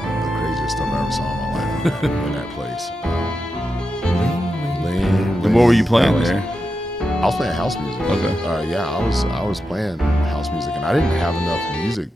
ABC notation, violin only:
X:1
M:4/4
L:1/16
Q:1/4=121
K:Am
V:1 name="Violin"
c'4 a8 e4 | [K:Ddor] D2 E2 F4 E4 F2 ^G2 | A F2 F E F2 E D6 z2 | E2 F2 ^G4 ^F6 A2 |
B ^G2 G F G2 F E6 z2 | D2 F6 G2 A4 G2 |]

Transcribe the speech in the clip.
the craziest stuff i ever saw in my life in that in that place um, Ling ling. Ling, And what were you playing Palace. there? I was playing house music. Okay. Uh, yeah, I was I was playing house music, and I didn't have enough music